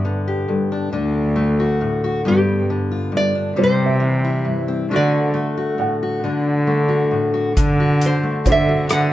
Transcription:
Already playing: G2 B3 D5
0.05 D3
0.28 G4
0.48 G2 A4
0.72 D4
0.93 D2 D3 D4
1.36 A3
1.60 F#4
1.81 A2
2.04 F#4
2.25 G2 B3 G4
2.70 D3
2.92 F4
3.12 G2
3.17 D5
3.35 D4
3.56 C3 G3 C5
3.64 C5
3.86 E5
4.00 E3
4.25 E4
4.45 G2
4.68 C4
4.90 D3 A3 D4 F#4
4.96 D5
5.34 A3
5.57 F#4
5.78 A2 F#5
6.03 F#4
6.24 D3 D4
6.67 A3
6.89 F#4
7.11 A2
7.34 F#4
7.56 D3, kick, closed hi-hat
7.80 F#4
8.01 closed hi-hat
8.06 C5
8.23 A3
8.46 D3 C5, kick, closed hi-hat
8.52 E5
8.69 F#4
8.89 D3 F#5, cross-stick, closed hi-hat

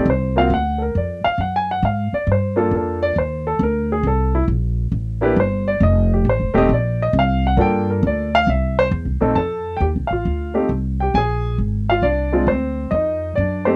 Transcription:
0.05 C2
0.10 C5
0.36 A#3 C4 F4 F#4 F5
0.50 D2 F#5
0.78 A4 A#4
0.95 F2 D5
1.24 F5, muted upright bass stroke
1.38 F#2 F#5
1.56 G#5
1.71 F#5
1.82 G#2 F5
2.13 D5, muted upright bass stroke
2.27 G2
2.32 C5
2.56 A#3 D4 F4 A4
2.71 F2
2.76 A4
3.03 D5
3.16 D#2 C5
3.47 A4
3.59 D2 A#4
3.92 G#4
4.03 C2 A4
4.35 E4
4.48 A#1
4.92 A1
5.21 A#3 D4 E4 G4 B4
5.36 G1 C5
5.68 D5
5.80 F1 D#5
6.14 G4
6.25 A1
6.29 C5
6.40 F1
6.54 D#1 A3 C4 D#4 G4 D#5
6.69 A#1
6.73 D5
7.02 D#5
7.13 C2
7.19 F5
7.47 F#5
7.57 G2 A#3 D4 F4 A4
7.61 G5
7.90 A#4
8.03 D2
8.07 D5
8.35 F5
8.47 C2 E5
8.79 C5
8.91 E2
9.05 C2
9.21 A#1 F2 A3 C4 D#4 A4
9.35 F2 A4 A5
9.77 D#2 G5
9.81 G4
9.96 C2
10.07 A1 F5
10.13 F4
10.25 D2
10.54 A3 C4 D#4 G4
10.69 C2
11.00 G4 G5
11.14 A#1 G#4 G#5
11.58 G#1
11.90 F4 F5
12.02 C2 D4 D5
12.32 G#3 C4 D4 F4
12.47 D2 C5
12.51 C4
12.91 F2 D#4 D#5
13.35 F#2 D5
13.40 D4
13.65 A3 C4 D#4 G4 C5

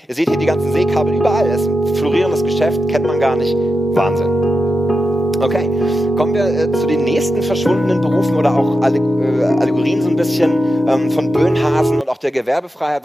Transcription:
0.27 F#2 C#3 A#3 F#4 G#4
0.74 A#3 F#4 G#4
1.20 A#3 F#4 G#4
2.12 A#3 F#4 G#4
3.04 A#3 F#4 A#4
3.96 F#2 C#3 A#3 F#4 A#4
4.42 A#3 F#4 G#4
4.89 A#3 F#4 G#4
5.81 A#3 F#4 G#4
6.73 A#3 F#4 A#4
7.66 B2 F#3 C#4 D#4 B4
8.12 C#4 D#4 B4
8.57 C#4 D#4 G#4
9.50 C#4 D#4 F#4
10.42 C#4 D#4 B4
11.35 E2 B2 E4 F#4 G#4
11.81 E4 F#4 G#4

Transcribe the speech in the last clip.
Ihr seht hier die ganzen Seekabel überall. Es ist ein florierendes Geschäft, kennt man gar nicht. Wahnsinn. Okay, kommen wir äh, zu den nächsten verschwundenen Berufen oder auch Alleg äh, Allegorien so ein bisschen ähm, von Böhnhasen und auch der Gewerbefreiheit.